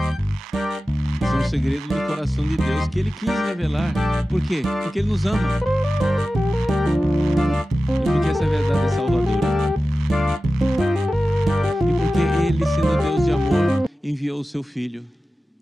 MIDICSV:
0, 0, Header, 1, 5, 480
1, 0, Start_track
1, 0, Key_signature, -2, "minor"
1, 0, Tempo, 341686
1, 270, Time_signature, 4, 2, 24, 8
1, 19482, End_track
2, 0, Start_track
2, 0, Title_t, "Transistor combo organ"
2, 0, Program_c, 0, 18
2, 7888, Note_on_c, 0, 71, 72
2, 7926, Note_off_c, 0, 71, 0
2, 7948, Note_on_c, 0, 72, 109
2, 8188, Note_off_c, 0, 72, 0
2, 8205, Note_on_c, 0, 74, 72
2, 8431, Note_on_c, 0, 72, 82
2, 8437, Note_off_c, 0, 74, 0
2, 8670, Note_off_c, 0, 72, 0
2, 8680, Note_on_c, 0, 70, 72
2, 8914, Note_off_c, 0, 70, 0
2, 8935, Note_on_c, 0, 67, 76
2, 9162, Note_off_c, 0, 67, 0
2, 9181, Note_on_c, 0, 70, 77
2, 9398, Note_on_c, 0, 67, 81
2, 9404, Note_off_c, 0, 70, 0
2, 9632, Note_off_c, 0, 67, 0
2, 9634, Note_on_c, 0, 53, 82
2, 9648, Note_on_c, 0, 62, 88
2, 10540, Note_off_c, 0, 53, 0
2, 10575, Note_off_c, 0, 62, 0
2, 11078, Note_on_c, 0, 60, 82
2, 11311, Note_off_c, 0, 60, 0
2, 11325, Note_on_c, 0, 65, 68
2, 11555, Note_off_c, 0, 65, 0
2, 11575, Note_on_c, 0, 67, 85
2, 11726, Note_on_c, 0, 69, 65
2, 11764, Note_off_c, 0, 69, 0
2, 11791, Note_on_c, 0, 70, 96
2, 11800, Note_off_c, 0, 67, 0
2, 12492, Note_off_c, 0, 70, 0
2, 12529, Note_on_c, 0, 67, 85
2, 12753, Note_on_c, 0, 65, 81
2, 12756, Note_off_c, 0, 67, 0
2, 12988, Note_off_c, 0, 65, 0
2, 13011, Note_on_c, 0, 67, 89
2, 13215, Note_off_c, 0, 67, 0
2, 13232, Note_on_c, 0, 67, 98
2, 13699, Note_off_c, 0, 67, 0
2, 14902, Note_on_c, 0, 60, 78
2, 15140, Note_off_c, 0, 60, 0
2, 15146, Note_on_c, 0, 65, 81
2, 15382, Note_off_c, 0, 65, 0
2, 15389, Note_on_c, 0, 67, 83
2, 15569, Note_on_c, 0, 69, 65
2, 15605, Note_off_c, 0, 69, 0
2, 15624, Note_off_c, 0, 67, 0
2, 15631, Note_on_c, 0, 70, 93
2, 16329, Note_off_c, 0, 70, 0
2, 16351, Note_on_c, 0, 67, 93
2, 16584, Note_off_c, 0, 67, 0
2, 16587, Note_on_c, 0, 65, 83
2, 16822, Note_off_c, 0, 65, 0
2, 16842, Note_on_c, 0, 67, 83
2, 17048, Note_off_c, 0, 67, 0
2, 17064, Note_on_c, 0, 67, 91
2, 17533, Note_off_c, 0, 67, 0
2, 17721, Note_on_c, 0, 73, 72
2, 17758, Note_off_c, 0, 73, 0
2, 17780, Note_on_c, 0, 74, 105
2, 18018, Note_off_c, 0, 74, 0
2, 18020, Note_on_c, 0, 72, 85
2, 18248, Note_on_c, 0, 67, 82
2, 18257, Note_off_c, 0, 72, 0
2, 18491, Note_off_c, 0, 67, 0
2, 18500, Note_on_c, 0, 65, 94
2, 18732, Note_on_c, 0, 67, 95
2, 18737, Note_off_c, 0, 65, 0
2, 18973, Note_off_c, 0, 67, 0
2, 18980, Note_on_c, 0, 65, 88
2, 19217, Note_off_c, 0, 65, 0
2, 19220, Note_on_c, 0, 60, 91
2, 19457, Note_off_c, 0, 60, 0
2, 19482, End_track
3, 0, Start_track
3, 0, Title_t, "Accordion"
3, 0, Program_c, 1, 21
3, 0, Note_on_c, 1, 79, 64
3, 237, Note_off_c, 1, 79, 0
3, 753, Note_on_c, 1, 62, 79
3, 762, Note_on_c, 1, 67, 73
3, 764, Note_on_c, 1, 70, 85
3, 1089, Note_off_c, 1, 62, 0
3, 1094, Note_off_c, 1, 67, 0
3, 1095, Note_off_c, 1, 70, 0
3, 1709, Note_on_c, 1, 62, 74
3, 1712, Note_on_c, 1, 67, 72
3, 1717, Note_on_c, 1, 72, 90
3, 2048, Note_off_c, 1, 62, 0
3, 2050, Note_off_c, 1, 67, 0
3, 2052, Note_off_c, 1, 72, 0
3, 2672, Note_on_c, 1, 62, 79
3, 2676, Note_on_c, 1, 65, 74
3, 2680, Note_on_c, 1, 69, 87
3, 3011, Note_off_c, 1, 62, 0
3, 3013, Note_off_c, 1, 65, 0
3, 3015, Note_off_c, 1, 69, 0
3, 3644, Note_on_c, 1, 67, 73
3, 3646, Note_on_c, 1, 63, 86
3, 3651, Note_on_c, 1, 72, 88
3, 3978, Note_off_c, 1, 67, 0
3, 3979, Note_off_c, 1, 63, 0
3, 3981, Note_off_c, 1, 72, 0
3, 4596, Note_on_c, 1, 62, 80
3, 4604, Note_on_c, 1, 67, 77
3, 4609, Note_on_c, 1, 70, 91
3, 4934, Note_off_c, 1, 62, 0
3, 4938, Note_off_c, 1, 67, 0
3, 4941, Note_off_c, 1, 70, 0
3, 5550, Note_on_c, 1, 62, 81
3, 5552, Note_on_c, 1, 67, 74
3, 5562, Note_on_c, 1, 69, 86
3, 5892, Note_off_c, 1, 62, 0
3, 5893, Note_off_c, 1, 67, 0
3, 5898, Note_off_c, 1, 69, 0
3, 6521, Note_on_c, 1, 62, 82
3, 6527, Note_on_c, 1, 65, 72
3, 6532, Note_on_c, 1, 69, 84
3, 6858, Note_off_c, 1, 62, 0
3, 6861, Note_off_c, 1, 65, 0
3, 6863, Note_off_c, 1, 69, 0
3, 7482, Note_on_c, 1, 62, 76
3, 7489, Note_on_c, 1, 67, 76
3, 7493, Note_on_c, 1, 70, 85
3, 7819, Note_off_c, 1, 62, 0
3, 7822, Note_off_c, 1, 67, 0
3, 7824, Note_off_c, 1, 70, 0
3, 8444, Note_on_c, 1, 62, 74
3, 8444, Note_on_c, 1, 67, 65
3, 8454, Note_on_c, 1, 70, 77
3, 8779, Note_off_c, 1, 62, 0
3, 8779, Note_off_c, 1, 67, 0
3, 8784, Note_off_c, 1, 70, 0
3, 9401, Note_on_c, 1, 62, 65
3, 9404, Note_on_c, 1, 67, 67
3, 9407, Note_on_c, 1, 70, 71
3, 9737, Note_off_c, 1, 62, 0
3, 9739, Note_off_c, 1, 67, 0
3, 9740, Note_off_c, 1, 70, 0
3, 10348, Note_on_c, 1, 62, 82
3, 10352, Note_on_c, 1, 65, 84
3, 10366, Note_on_c, 1, 69, 94
3, 10690, Note_off_c, 1, 62, 0
3, 10692, Note_off_c, 1, 65, 0
3, 10699, Note_off_c, 1, 69, 0
3, 11326, Note_on_c, 1, 60, 68
3, 11331, Note_on_c, 1, 63, 66
3, 11334, Note_on_c, 1, 67, 80
3, 11658, Note_off_c, 1, 60, 0
3, 11661, Note_off_c, 1, 63, 0
3, 11662, Note_off_c, 1, 67, 0
3, 12270, Note_on_c, 1, 58, 72
3, 12275, Note_on_c, 1, 62, 65
3, 12286, Note_on_c, 1, 67, 81
3, 12610, Note_off_c, 1, 58, 0
3, 12612, Note_off_c, 1, 62, 0
3, 12617, Note_off_c, 1, 67, 0
3, 13227, Note_on_c, 1, 62, 69
3, 13228, Note_on_c, 1, 58, 77
3, 13239, Note_on_c, 1, 69, 79
3, 13567, Note_off_c, 1, 62, 0
3, 13568, Note_off_c, 1, 58, 0
3, 13573, Note_off_c, 1, 69, 0
3, 14197, Note_on_c, 1, 57, 86
3, 14202, Note_on_c, 1, 62, 77
3, 14212, Note_on_c, 1, 65, 96
3, 14532, Note_off_c, 1, 57, 0
3, 14534, Note_off_c, 1, 62, 0
3, 14539, Note_off_c, 1, 65, 0
3, 15155, Note_on_c, 1, 60, 69
3, 15164, Note_on_c, 1, 63, 64
3, 15166, Note_on_c, 1, 67, 76
3, 15490, Note_off_c, 1, 60, 0
3, 15494, Note_off_c, 1, 63, 0
3, 15495, Note_off_c, 1, 67, 0
3, 16115, Note_on_c, 1, 58, 75
3, 16127, Note_on_c, 1, 62, 64
3, 16130, Note_on_c, 1, 67, 83
3, 16449, Note_off_c, 1, 58, 0
3, 16455, Note_off_c, 1, 62, 0
3, 16457, Note_off_c, 1, 67, 0
3, 17069, Note_on_c, 1, 58, 72
3, 17079, Note_on_c, 1, 62, 67
3, 17084, Note_on_c, 1, 67, 78
3, 17405, Note_off_c, 1, 58, 0
3, 17411, Note_off_c, 1, 62, 0
3, 17413, Note_off_c, 1, 67, 0
3, 18035, Note_on_c, 1, 57, 74
3, 18047, Note_on_c, 1, 62, 73
3, 18050, Note_on_c, 1, 65, 81
3, 18368, Note_off_c, 1, 57, 0
3, 18374, Note_off_c, 1, 62, 0
3, 18375, Note_off_c, 1, 65, 0
3, 18986, Note_on_c, 1, 60, 72
3, 18994, Note_on_c, 1, 63, 73
3, 18999, Note_on_c, 1, 67, 84
3, 19323, Note_off_c, 1, 60, 0
3, 19327, Note_off_c, 1, 63, 0
3, 19329, Note_off_c, 1, 67, 0
3, 19482, End_track
4, 0, Start_track
4, 0, Title_t, "Fingered electric bass"
4, 0, Program_c, 2, 33
4, 0, Note_on_c, 2, 39, 77
4, 170, Note_off_c, 2, 39, 0
4, 258, Note_on_c, 2, 31, 91
4, 456, Note_off_c, 2, 31, 0
4, 1230, Note_on_c, 2, 38, 77
4, 1616, Note_off_c, 2, 38, 0
4, 1711, Note_on_c, 2, 34, 84
4, 2097, Note_off_c, 2, 34, 0
4, 2193, Note_on_c, 2, 38, 94
4, 2387, Note_off_c, 2, 38, 0
4, 3159, Note_on_c, 2, 36, 79
4, 3543, Note_off_c, 2, 36, 0
4, 3637, Note_on_c, 2, 39, 84
4, 4022, Note_off_c, 2, 39, 0
4, 4123, Note_on_c, 2, 31, 102
4, 4314, Note_off_c, 2, 31, 0
4, 5085, Note_on_c, 2, 38, 79
4, 5468, Note_off_c, 2, 38, 0
4, 5565, Note_on_c, 2, 34, 88
4, 5948, Note_off_c, 2, 34, 0
4, 6044, Note_on_c, 2, 38, 93
4, 6235, Note_off_c, 2, 38, 0
4, 6999, Note_on_c, 2, 31, 84
4, 7384, Note_off_c, 2, 31, 0
4, 7481, Note_on_c, 2, 34, 84
4, 7866, Note_off_c, 2, 34, 0
4, 7960, Note_on_c, 2, 31, 83
4, 8729, Note_off_c, 2, 31, 0
4, 8918, Note_on_c, 2, 34, 83
4, 9303, Note_off_c, 2, 34, 0
4, 9395, Note_on_c, 2, 38, 75
4, 9781, Note_off_c, 2, 38, 0
4, 9882, Note_on_c, 2, 38, 90
4, 10649, Note_off_c, 2, 38, 0
4, 10836, Note_on_c, 2, 36, 84
4, 11221, Note_off_c, 2, 36, 0
4, 11316, Note_on_c, 2, 38, 83
4, 11701, Note_off_c, 2, 38, 0
4, 11805, Note_on_c, 2, 31, 85
4, 12569, Note_off_c, 2, 31, 0
4, 12752, Note_on_c, 2, 34, 90
4, 13138, Note_off_c, 2, 34, 0
4, 13235, Note_on_c, 2, 38, 83
4, 13619, Note_off_c, 2, 38, 0
4, 13712, Note_on_c, 2, 38, 90
4, 14480, Note_off_c, 2, 38, 0
4, 14672, Note_on_c, 2, 36, 90
4, 15056, Note_off_c, 2, 36, 0
4, 15154, Note_on_c, 2, 43, 81
4, 15537, Note_off_c, 2, 43, 0
4, 15631, Note_on_c, 2, 31, 90
4, 16398, Note_off_c, 2, 31, 0
4, 16586, Note_on_c, 2, 34, 84
4, 16972, Note_off_c, 2, 34, 0
4, 17064, Note_on_c, 2, 38, 78
4, 17450, Note_off_c, 2, 38, 0
4, 17547, Note_on_c, 2, 38, 89
4, 18316, Note_off_c, 2, 38, 0
4, 18505, Note_on_c, 2, 36, 82
4, 18890, Note_off_c, 2, 36, 0
4, 18986, Note_on_c, 2, 43, 83
4, 19371, Note_off_c, 2, 43, 0
4, 19482, End_track
5, 0, Start_track
5, 0, Title_t, "Drums"
5, 34, Note_on_c, 9, 73, 66
5, 174, Note_off_c, 9, 73, 0
5, 269, Note_on_c, 9, 74, 65
5, 410, Note_off_c, 9, 74, 0
5, 748, Note_on_c, 9, 63, 80
5, 756, Note_on_c, 9, 73, 67
5, 888, Note_off_c, 9, 63, 0
5, 897, Note_off_c, 9, 73, 0
5, 993, Note_on_c, 9, 73, 64
5, 1133, Note_off_c, 9, 73, 0
5, 1232, Note_on_c, 9, 74, 63
5, 1372, Note_off_c, 9, 74, 0
5, 1703, Note_on_c, 9, 63, 79
5, 1710, Note_on_c, 9, 73, 62
5, 1843, Note_off_c, 9, 63, 0
5, 1850, Note_off_c, 9, 73, 0
5, 1958, Note_on_c, 9, 73, 62
5, 2098, Note_off_c, 9, 73, 0
5, 2195, Note_on_c, 9, 74, 66
5, 2335, Note_off_c, 9, 74, 0
5, 2673, Note_on_c, 9, 73, 63
5, 2674, Note_on_c, 9, 63, 81
5, 2814, Note_off_c, 9, 73, 0
5, 2815, Note_off_c, 9, 63, 0
5, 2927, Note_on_c, 9, 73, 66
5, 3068, Note_off_c, 9, 73, 0
5, 3165, Note_on_c, 9, 74, 61
5, 3305, Note_off_c, 9, 74, 0
5, 3632, Note_on_c, 9, 63, 81
5, 3644, Note_on_c, 9, 73, 62
5, 3772, Note_off_c, 9, 63, 0
5, 3785, Note_off_c, 9, 73, 0
5, 3879, Note_on_c, 9, 73, 63
5, 4020, Note_off_c, 9, 73, 0
5, 4126, Note_on_c, 9, 74, 63
5, 4266, Note_off_c, 9, 74, 0
5, 4594, Note_on_c, 9, 63, 79
5, 4605, Note_on_c, 9, 73, 63
5, 4735, Note_off_c, 9, 63, 0
5, 4746, Note_off_c, 9, 73, 0
5, 4836, Note_on_c, 9, 73, 65
5, 4976, Note_off_c, 9, 73, 0
5, 5073, Note_on_c, 9, 74, 62
5, 5213, Note_off_c, 9, 74, 0
5, 5317, Note_on_c, 9, 63, 66
5, 5458, Note_off_c, 9, 63, 0
5, 5552, Note_on_c, 9, 63, 75
5, 5558, Note_on_c, 9, 73, 61
5, 5693, Note_off_c, 9, 63, 0
5, 5698, Note_off_c, 9, 73, 0
5, 5795, Note_on_c, 9, 73, 63
5, 5935, Note_off_c, 9, 73, 0
5, 6035, Note_on_c, 9, 74, 62
5, 6176, Note_off_c, 9, 74, 0
5, 6514, Note_on_c, 9, 73, 67
5, 6517, Note_on_c, 9, 63, 81
5, 6655, Note_off_c, 9, 73, 0
5, 6657, Note_off_c, 9, 63, 0
5, 6757, Note_on_c, 9, 73, 68
5, 6897, Note_off_c, 9, 73, 0
5, 6999, Note_on_c, 9, 74, 64
5, 7139, Note_off_c, 9, 74, 0
5, 7480, Note_on_c, 9, 63, 73
5, 7483, Note_on_c, 9, 73, 64
5, 7621, Note_off_c, 9, 63, 0
5, 7624, Note_off_c, 9, 73, 0
5, 7722, Note_on_c, 9, 73, 65
5, 7862, Note_off_c, 9, 73, 0
5, 7960, Note_on_c, 9, 74, 66
5, 8101, Note_off_c, 9, 74, 0
5, 8436, Note_on_c, 9, 73, 66
5, 8442, Note_on_c, 9, 63, 84
5, 8576, Note_off_c, 9, 73, 0
5, 8582, Note_off_c, 9, 63, 0
5, 8688, Note_on_c, 9, 73, 68
5, 8829, Note_off_c, 9, 73, 0
5, 8920, Note_on_c, 9, 64, 75
5, 8927, Note_on_c, 9, 74, 66
5, 9061, Note_off_c, 9, 64, 0
5, 9068, Note_off_c, 9, 74, 0
5, 9395, Note_on_c, 9, 63, 86
5, 9401, Note_on_c, 9, 73, 64
5, 9535, Note_off_c, 9, 63, 0
5, 9542, Note_off_c, 9, 73, 0
5, 9634, Note_on_c, 9, 73, 67
5, 9774, Note_off_c, 9, 73, 0
5, 9872, Note_on_c, 9, 74, 68
5, 10012, Note_off_c, 9, 74, 0
5, 10350, Note_on_c, 9, 73, 65
5, 10354, Note_on_c, 9, 63, 80
5, 10491, Note_off_c, 9, 73, 0
5, 10494, Note_off_c, 9, 63, 0
5, 10587, Note_on_c, 9, 73, 66
5, 10727, Note_off_c, 9, 73, 0
5, 10821, Note_on_c, 9, 74, 66
5, 10836, Note_on_c, 9, 64, 74
5, 10961, Note_off_c, 9, 74, 0
5, 10976, Note_off_c, 9, 64, 0
5, 11307, Note_on_c, 9, 73, 66
5, 11322, Note_on_c, 9, 63, 88
5, 11322, Note_on_c, 9, 64, 70
5, 11448, Note_off_c, 9, 73, 0
5, 11463, Note_off_c, 9, 63, 0
5, 11463, Note_off_c, 9, 64, 0
5, 11551, Note_on_c, 9, 73, 72
5, 11691, Note_off_c, 9, 73, 0
5, 11793, Note_on_c, 9, 74, 70
5, 11934, Note_off_c, 9, 74, 0
5, 12274, Note_on_c, 9, 73, 69
5, 12276, Note_on_c, 9, 63, 81
5, 12415, Note_off_c, 9, 73, 0
5, 12417, Note_off_c, 9, 63, 0
5, 12514, Note_on_c, 9, 73, 69
5, 12654, Note_off_c, 9, 73, 0
5, 12751, Note_on_c, 9, 74, 68
5, 12758, Note_on_c, 9, 64, 72
5, 12891, Note_off_c, 9, 74, 0
5, 12898, Note_off_c, 9, 64, 0
5, 13232, Note_on_c, 9, 73, 67
5, 13238, Note_on_c, 9, 63, 83
5, 13372, Note_off_c, 9, 73, 0
5, 13378, Note_off_c, 9, 63, 0
5, 13474, Note_on_c, 9, 73, 70
5, 13614, Note_off_c, 9, 73, 0
5, 13711, Note_on_c, 9, 74, 65
5, 13852, Note_off_c, 9, 74, 0
5, 14188, Note_on_c, 9, 63, 82
5, 14191, Note_on_c, 9, 73, 66
5, 14328, Note_off_c, 9, 63, 0
5, 14331, Note_off_c, 9, 73, 0
5, 14436, Note_on_c, 9, 73, 75
5, 14576, Note_off_c, 9, 73, 0
5, 14665, Note_on_c, 9, 64, 73
5, 14674, Note_on_c, 9, 74, 70
5, 14805, Note_off_c, 9, 64, 0
5, 14815, Note_off_c, 9, 74, 0
5, 14907, Note_on_c, 9, 63, 71
5, 15048, Note_off_c, 9, 63, 0
5, 15144, Note_on_c, 9, 63, 81
5, 15151, Note_on_c, 9, 73, 65
5, 15285, Note_off_c, 9, 63, 0
5, 15292, Note_off_c, 9, 73, 0
5, 15395, Note_on_c, 9, 73, 67
5, 15536, Note_off_c, 9, 73, 0
5, 15626, Note_on_c, 9, 74, 70
5, 15767, Note_off_c, 9, 74, 0
5, 16108, Note_on_c, 9, 63, 86
5, 16114, Note_on_c, 9, 73, 70
5, 16248, Note_off_c, 9, 63, 0
5, 16254, Note_off_c, 9, 73, 0
5, 16346, Note_on_c, 9, 73, 76
5, 16487, Note_off_c, 9, 73, 0
5, 16582, Note_on_c, 9, 74, 67
5, 16586, Note_on_c, 9, 64, 78
5, 16722, Note_off_c, 9, 74, 0
5, 16727, Note_off_c, 9, 64, 0
5, 17063, Note_on_c, 9, 63, 81
5, 17066, Note_on_c, 9, 73, 72
5, 17204, Note_off_c, 9, 63, 0
5, 17206, Note_off_c, 9, 73, 0
5, 17308, Note_on_c, 9, 73, 69
5, 17448, Note_off_c, 9, 73, 0
5, 17543, Note_on_c, 9, 74, 65
5, 17549, Note_on_c, 9, 64, 75
5, 17683, Note_off_c, 9, 74, 0
5, 17689, Note_off_c, 9, 64, 0
5, 18023, Note_on_c, 9, 63, 85
5, 18027, Note_on_c, 9, 73, 72
5, 18163, Note_off_c, 9, 63, 0
5, 18168, Note_off_c, 9, 73, 0
5, 18264, Note_on_c, 9, 73, 74
5, 18405, Note_off_c, 9, 73, 0
5, 18499, Note_on_c, 9, 74, 67
5, 18509, Note_on_c, 9, 64, 78
5, 18639, Note_off_c, 9, 74, 0
5, 18649, Note_off_c, 9, 64, 0
5, 18978, Note_on_c, 9, 63, 84
5, 18987, Note_on_c, 9, 73, 65
5, 19119, Note_off_c, 9, 63, 0
5, 19127, Note_off_c, 9, 73, 0
5, 19225, Note_on_c, 9, 73, 67
5, 19365, Note_off_c, 9, 73, 0
5, 19482, End_track
0, 0, End_of_file